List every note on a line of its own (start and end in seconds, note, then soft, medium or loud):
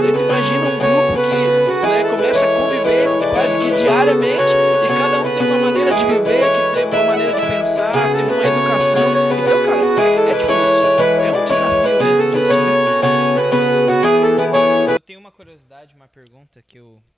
0.00 0.12 C#3 medium
0.00 0.14 B3 medium
0.00 0.14 F#4 medium
0.00 0.17 A4 medium
0.00 1.90 A4 medium
0.00 0.16 A4 medium
0.00 0.15 B4 medium
0.00 0.15 B4 loud
0.00 0.37 D5 medium
0.00 1.08 E5 medium
0.14 0.28 C#3 medium
0.14 0.28 B3 medium
0.14 0.28 F#4 medium
0.14 0.32 B4 medium
0.14 1.17 B4 medium
0.14 0.29 B4 medium
0.14 0.32 B4 medium
0.29 0.63 C#3 medium
0.29 0.65 B3 medium
0.29 0.65 F#4 medium
0.29 0.66 B4 medium
0.29 0.81 C#5 medium
0.29 0.79 C#5 loud
0.64 0.79 C#3 medium
0.64 0.79 B3 medium
0.64 0.79 F#4 medium
0.64 0.80 B4 medium
0.80 1.13 C#3 medium
0.80 1.15 B3 medium
0.80 1.15 F#4 medium
0.80 1.16 B4 loud
0.80 1.00 C#5 medium
0.80 1.18 C#5 medium
0.80 1.14 C#5 loud
1.00 2.35 C#5 medium
1.15 1.30 C#3 medium
1.15 1.30 B3 medium
1.15 1.31 F#4 medium
1.15 1.31 B4 medium
1.15 1.32 B4 medium
1.31 1.65 C#3 medium
1.31 1.67 B3 medium
1.31 1.67 F#4 loud
1.31 1.68 B4 medium
1.31 1.45 B4 medium
1.31 1.69 B4 loud
1.45 1.57 B4 medium
1.57 2.19 B4 medium
1.66 1.82 C#3 medium
1.66 1.82 B3 medium
1.66 1.83 F#4 medium
1.66 1.84 F#4 medium
1.66 1.83 F#4 medium
1.66 4.93 F#4 medium
1.66 1.82 B4 medium
1.82 2.16 E3 medium
1.82 2.17 G#3 medium
1.82 2.18 E4 medium
1.82 2.04 G#4 medium
1.82 2.09 G#4 medium
1.82 2.02 G#4 loud
1.82 2.19 B4 loud
2.02 2.36 A4 medium
2.02 3.94 A4 medium
2.02 2.20 A4 medium
2.17 2.33 E3 medium
2.17 2.33 G#3 medium
2.17 2.34 E4 medium
2.17 2.34 B4 medium
2.17 2.36 B4 medium
2.17 2.86 B4 medium
2.34 2.67 E3 medium
2.34 2.68 G#3 medium
2.34 2.69 E4 loud
2.34 2.70 B4 medium
2.34 2.86 C#5 medium
2.34 3.05 C#5 medium
2.34 2.83 C#5 loud
2.68 2.83 E3 medium
2.68 2.83 G#3 medium
2.68 2.84 E4 medium
2.68 2.85 B4 medium
2.84 3.18 E3 medium
2.84 3.19 G#3 medium
2.84 3.20 E4 medium
2.84 3.06 B4 medium
2.84 3.05 B4 loud
2.84 3.21 B4 medium
2.84 3.71 B4 medium
3.04 3.20 C#5 medium
3.04 3.27 C#5 medium
3.04 3.20 C#5 medium
3.19 3.34 E3 soft
3.19 3.35 G#3 medium
3.19 3.35 E4 medium
3.19 3.36 B4 medium
3.19 3.38 D5 medium
3.19 3.42 D5 medium
3.19 3.35 D5 medium
3.35 3.70 E3 medium
3.35 3.71 G#3 medium
3.35 3.71 E4 medium
3.35 3.73 B4 medium
3.35 3.73 C#5 medium
3.35 3.49 C#5 medium
3.35 3.72 C#5 loud
3.49 3.60 C#5 medium
3.61 4.38 C#5 medium
3.71 3.86 E3 medium
3.71 3.86 G#3 medium
3.71 3.87 E4 medium
3.71 3.87 B4 medium
3.71 3.88 B4 medium
3.71 4.22 B4 medium
3.71 3.86 B4 medium
3.86 4.20 C#3 medium
3.86 4.22 B3 loud
3.86 4.21 F#4 medium
3.86 4.37 G#4 medium
3.86 4.07 G#4 loud
3.86 4.13 G#4 medium
3.86 4.23 B4 medium
4.06 4.23 A4 medium
4.06 5.97 A4 medium
4.21 4.37 C#3 medium
4.21 4.38 B3 medium
4.21 4.38 F#4 medium
4.21 4.37 B4 medium
4.21 5.24 B4 medium
4.21 4.38 B4 medium
4.37 4.71 C#3 medium
4.37 4.73 B3 medium
4.37 4.73 F#4 medium
4.37 4.74 B4 medium
4.37 4.85 C#5 medium
4.37 4.88 C#5 loud
4.72 4.87 C#3 medium
4.72 4.88 B3 medium
4.72 4.88 F#4 medium
4.72 4.89 B4 medium
4.72 4.95 D5 medium
4.89 5.22 C#3 loud
4.89 5.24 B3 medium
4.89 5.24 F#4 medium
4.89 5.25 B4 medium
4.89 5.25 C#5 medium
4.89 5.22 C#5 loud
5.24 5.39 C#3 medium
5.24 5.39 B3 medium
5.24 5.39 F#4 medium
5.24 5.39 B4 medium
5.24 5.40 B4 medium
5.39 5.73 C#3 medium
5.39 5.75 B3 medium
5.39 5.75 F#4 medium
5.39 5.57 B4 medium
5.39 6.25 B4 medium
5.39 5.76 B4 loud
5.58 5.76 G#4 medium
5.74 5.90 C#3 medium
5.74 5.90 B3 medium
5.74 5.92 F#4 medium
5.74 5.91 F#4 medium
5.74 9.00 F#4 medium
5.74 5.91 F#4 medium
5.74 5.91 B4 medium
5.90 6.24 E3 medium
5.90 6.24 G#3 loud
5.90 6.26 E4 loud
5.90 6.19 G#4 medium
5.90 6.10 G#4 loud
5.90 6.15 G#4 medium
5.90 6.27 B4 loud
6.09 7.99 A4 medium
6.09 6.17 A4 medium
6.25 6.40 E3 medium
6.25 6.41 G#3 medium
6.25 6.42 E4 medium
6.25 6.77 B4 medium
6.25 6.41 B4 medium
6.25 6.42 B4 medium
6.41 6.74 E3 medium
6.41 6.75 G#3 medium
6.41 6.76 E4 medium
6.41 6.77 B4 medium
6.41 8.44 C#5 medium
6.41 6.74 C#5 loud
6.41 6.78 C#5 medium
6.75 6.90 E3 medium
6.75 6.91 G#3 medium
6.75 6.91 E4 medium
6.75 6.83 B4 loud
6.75 6.91 B4 medium
6.75 8.28 B4 medium
6.75 6.92 B4 medium
6.91 7.25 E3 medium
6.91 7.26 G#3 medium
6.91 7.26 E4 medium
6.91 7.27 B4 loud
6.91 7.15 E5 medium
6.91 7.11 E5 loud
7.12 7.37 E5 medium
7.12 7.36 E5 medium
7.12 7.16 F#5 medium
7.16 7.33 E5 loud
7.26 7.41 E3 medium
7.26 7.41 G#3 medium
7.26 7.42 E4 medium
7.26 7.42 B4 medium
7.33 7.38 D5 medium
7.33 7.60 E5 medium
7.37 9.67 E5 medium
7.37 7.60 E5 loud
7.42 7.75 E3 medium
7.42 7.76 G#3 medium
7.42 7.76 E4 medium
7.42 7.78 B4 medium
7.76 7.93 E3 medium
7.76 7.93 G#3 medium
7.76 7.94 E4 medium
7.76 7.93 B4 medium
7.93 8.27 C#3 medium
7.93 8.28 B3 loud
7.93 8.28 F#4 medium
7.93 8.18 G#4 medium
7.93 8.14 G#4 medium
7.93 8.12 G#4 loud
7.93 8.29 B4 loud
8.12 9.71 A4 medium
8.12 8.28 A4 medium
8.28 8.42 C#3 medium
8.28 8.43 B3 medium
8.28 8.43 F#4 medium
8.28 9.30 B4 medium
8.28 8.44 B4 medium
8.28 8.46 B4 medium
8.43 8.78 C#3 medium
8.43 8.79 B3 medium
8.43 8.79 F#4 medium
8.43 8.80 B4 loud
8.43 8.95 C#5 medium
8.43 8.93 C#5 loud
8.43 8.92 C#5 medium
8.79 8.94 C#3 medium
8.79 8.95 B3 medium
8.79 8.95 F#4 medium
8.79 8.96 B4 medium
8.95 9.29 C#3 medium
8.95 9.30 B3 medium
8.95 9.30 F#4 loud
8.95 9.32 B4 loud
8.95 9.13 C#5 loud
8.95 9.14 C#5 medium
8.95 9.13 C#5 medium
9.14 9.33 C#5 medium
9.14 10.47 C#5 medium
9.14 9.31 C#5 medium
9.30 9.44 C#3 medium
9.30 9.46 B3 medium
9.30 9.46 F#4 medium
9.30 9.45 B4 medium
9.30 9.46 B4 medium
9.30 9.42 B4 medium
9.30 9.46 B4 medium
9.43 9.80 C#3 medium
9.43 9.81 B3 medium
9.43 9.81 F#4 medium
9.43 9.64 B4 medium
9.43 10.32 B4 medium
9.43 9.66 B4 loud
9.43 9.48 C#5 medium
9.47 9.83 B4 medium
9.65 9.80 G#4 medium
9.65 9.96 G#4 medium
9.65 9.82 G#4 medium
9.80 9.96 C#3 medium
9.80 9.97 B3 medium
9.80 13.05 F#4 medium
9.80 9.98 F#4 medium
9.80 9.97 F#4 medium
9.80 9.97 B4 medium
9.97 10.30 E3 medium
9.97 10.32 G#3 medium
9.97 10.32 E4 loud
9.97 10.22 G#4 medium
9.97 10.17 G#4 loud
9.97 10.18 G#4 medium
9.97 10.34 B4 loud
10.16 12.06 A4 medium
10.16 10.31 A4 medium
10.16 10.33 A4 medium
10.32 10.46 E3 medium
10.32 10.47 G#3 medium
10.32 10.47 E4 medium
10.32 10.50 B4 medium
10.32 10.99 B4 medium
10.32 10.47 B4 medium
10.32 10.48 B4 medium
10.48 10.81 E3 medium
10.48 10.81 G#3 medium
10.48 10.82 E4 medium
10.48 10.84 B4 medium
10.48 10.83 C#5 medium
10.48 11.01 C#5 loud
10.82 10.97 E3 medium
10.82 10.97 G#3 medium
10.82 10.98 E4 medium
10.82 10.98 B4 medium
10.82 11.17 C#5 medium
10.82 11.01 C#5 medium
10.98 11.32 E3 loud
10.98 11.33 G#3 loud
10.98 11.33 E4 medium
10.98 11.18 B4 loud
10.98 11.19 B4 medium
10.98 11.83 B4 medium
10.98 11.35 B4 loud
11.18 11.35 C#5 medium
11.18 11.39 C#5 medium
11.18 11.33 C#5 medium
11.33 11.48 E3 medium
11.33 11.49 G#3 medium
11.33 11.49 E4 medium
11.33 11.49 B4 medium
11.33 11.55 D5 medium
11.33 11.49 D5 medium
11.49 11.82 E3 medium
11.49 11.83 G#3 loud
11.49 11.84 E4 medium
11.49 11.85 B4 medium
11.49 11.67 C#5 medium
11.49 11.86 C#5 medium
11.49 11.85 C#5 loud
11.67 12.52 C#5 medium
11.83 11.99 E3 medium
11.83 12.00 G#3 medium
11.83 12.00 E4 medium
11.83 12.35 B4 medium
11.83 12.02 B4 medium
11.83 12.01 B4 medium
11.83 12.00 B4 medium
11.99 12.33 C#3 medium
11.99 12.34 B3 medium
11.99 12.34 F#4 loud
11.99 12.19 G#4 loud
11.99 12.25 G#4 medium
11.99 12.20 G#4 medium
11.99 12.36 B4 medium
12.19 12.52 A4 medium
12.19 12.34 A4 medium
12.19 14.10 A4 medium
12.34 12.49 C#3 medium
12.34 12.49 B3 medium
12.34 12.50 F#4 medium
12.34 12.51 B4 medium
12.34 13.36 B4 medium
12.34 12.50 B4 medium
12.50 12.84 C#3 medium
12.50 12.86 B3 medium
12.50 12.85 F#4 medium
12.50 12.87 B4 medium
12.50 13.01 C#5 loud
12.50 12.79 C#5 medium
12.50 13.02 C#5 medium
12.86 13.01 C#3 soft
12.86 13.02 B3 medium
12.86 13.02 F#4 medium
12.86 13.02 B4 medium
13.01 13.35 C#3 medium
13.01 13.36 B3 loud
13.01 13.37 F#4 medium
13.01 13.38 B4 loud
13.01 13.54 C#5 medium
13.01 13.37 C#5 loud
13.01 14.55 C#5 medium
13.36 13.50 C#3 medium
13.36 13.51 B3 medium
13.36 13.51 F#4 medium
13.36 13.53 B4 medium
13.36 13.51 B4 medium
13.36 13.52 B4 medium
13.51 13.86 C#3 medium
13.51 13.88 B3 medium
13.51 13.87 F#4 medium
13.51 13.70 B4 medium
13.51 13.88 B4 loud
13.51 13.89 B4 medium
13.51 14.38 B4 medium
13.71 13.88 G#4 medium
13.86 14.02 C#3 medium
13.86 14.02 B3 medium
13.86 14.05 F#4 medium
13.86 14.97 F#4 medium
13.86 14.04 F#4 loud
13.86 14.04 F#4 medium
13.86 14.04 B4 medium
14.03 14.37 E3 medium
14.03 14.38 B3 loud
14.03 14.38 E4 medium
14.03 14.24 G#4 medium
14.03 14.22 G#4 loud
14.03 14.28 G#4 medium
14.03 14.39 G#4 loud
14.22 14.38 A4 medium
14.22 14.97 A4 medium
14.22 14.37 A4 loud
14.37 14.53 E3 medium
14.37 14.53 B3 medium
14.37 14.53 E4 medium
14.37 14.54 G#4 medium
14.37 14.45 B4 medium
14.37 14.88 B4 medium
14.53 14.87 E3 medium
14.53 14.88 B3 medium
14.53 14.88 E4 medium
14.53 14.89 G#4 medium
14.53 14.85 C#5 loud
14.53 14.89 C#5 loud
14.87 14.97 E3 medium
14.87 14.97 B3 medium
14.87 14.97 E4 medium
14.87 14.97 G#4 medium
14.87 14.97 B4 medium